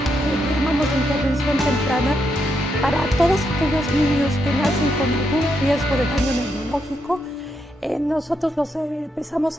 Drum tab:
CC |x-x-x-x-|x-x-x-x-|x-------|
SD |----o---|----o---|--------|
BD |o-------|o-------|o-------|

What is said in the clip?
que llamamos de intervención temprana para todos aquellos niños que nacen con algún riesgo de daño neurológico. Eh, nosotros los eh, empezamos